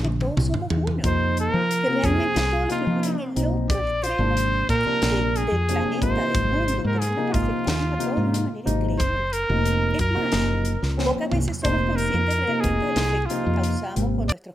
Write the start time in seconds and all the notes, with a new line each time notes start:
Already playing: A#1
0.05 high tom
0.21 high tom
0.37 C2, mid tom
0.54 mid tom
0.70 E2, floor tom
0.87 floor tom
1.03 F2 C3 F3 A#3 D#4 C5, kick, closed hi-hat
1.37 A#4, closed hi-hat
1.54 F3
1.71 closed hi-hat
1.87 C3 F3 A#3 C4
2.04 F2 G#4, kick, closed hi-hat
2.36 C2, snare, closed hi-hat
2.69 C3 F3 A#3 D#4 F4, closed hi-hat
2.87 F3
3.03 closed hi-hat
3.36 B1 F3 A#3 C4 D#4, closed hi-hat
3.69 A#1 D5, kick, closed hi-hat
4.03 C5, closed hi-hat
4.19 G#1 C3 F3 A#3 D4
4.37 closed hi-hat
4.69 A#2 A#4, kick, closed hi-hat
4.85 C3 F3 A#3 D4, muted fretless electric bass stroke
5.02 A#1, snare, closed hi-hat
5.36 G#4, closed hi-hat
5.52 F2
5.69 C3 F3 A#3 D4, closed hi-hat
5.85 muted fretless electric bass stroke
6.02 G#1 C3 F3 A#3 D#4 C5, kick, closed hi-hat
6.35 G#1, kick, closed hi-hat
6.68 closed hi-hat
6.84 G#2 A#4
7.00 G#4, closed hi-hat
7.16 C3 F3 A#3 D#4
7.33 G#1 F4, kick, closed hi-hat
7.67 D#2, snare, closed hi-hat
7.99 C3 F3 A#3 D#4, closed hi-hat
8.17 G#2
8.34 closed hi-hat
8.65 G#1 C3 F3 A#3 D#4, closed hi-hat
8.98 F#1 C5, kick, closed hi-hat
9.33 A#4, closed hi-hat
9.49 F1 C3 F3 A#3 D#4
9.65 closed hi-hat
9.99 F#2 A#4, kick, closed hi-hat
10.15 C3 F3 A#3 D#4, muted fretless electric bass stroke
10.32 F#1, snare, closed hi-hat
10.65 closed hi-hat
10.82 C#2, snare
10.97 F3 A#3 C4 C#4, snare
11.16 muted fretless electric bass stroke
11.32 C2, mid tom
11.48 floor tom
11.63 F1 C3 F3 A#3 D#4 C5, kick, closed hi-hat
11.96 A#4, closed hi-hat
12.14 F2
12.30 closed hi-hat
12.47 C3 F3 A#3 D#4
12.60 F1 G#4, kick, closed hi-hat
12.96 C2, snare, closed hi-hat
13.26 F4
13.30 C3 F3 A#3 D#4, closed hi-hat
13.46 F2
13.64 closed hi-hat
13.95 G#1 C3 F3 A#3 C4, closed hi-hat
14.29 D5, closed hi-hat